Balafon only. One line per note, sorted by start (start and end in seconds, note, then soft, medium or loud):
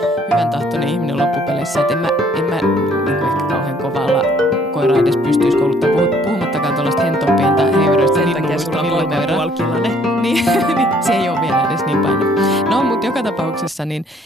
0.03 0.32 D5 medium
0.31 1.18 F5 loud
1.20 1.49 F5 medium
1.48 1.77 E5 medium
1.77 2.06 D5 medium
2.07 2.36 C5 medium
2.36 3.18 A#4 medium
4.08 4.22 C5 loud
4.24 4.30 D5 medium
4.39 4.79 A#4 loud
4.82 4.96 G4 medium
4.96 5.25 F4 medium
5.25 5.40 D4 medium
5.40 5.46 F4 medium
5.53 5.83 G4 medium
5.82 5.98 A4 medium
5.98 6.12 C5 medium
6.12 6.38 D5 medium
6.98 7.25 E5 medium
7.27 7.43 F5 medium
7.43 7.57 G5 loud
7.57 7.87 E5 loud
7.87 8.02 D5 medium
8.02 8.84 C5 medium
10.47 10.77 F5 medium
10.77 10.92 G5 medium
10.93 11.06 A5 medium
11.07 11.36 F5 medium
11.37 11.51 A5 medium
11.52 12.34 G5 medium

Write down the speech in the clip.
hyvän tahtoinen ihminen loppupeleissä, että en mä, en mä niin kuin ehkä kauhean kovalla koira edes pystyisi kouluttaa, puhumattakaan tuollaista hentoa pientä heiveröistä Sen takia sulla on kolme ja niin, niin, se ei ole vielä edes niin painava. No, mutta joka tapauksessa niin,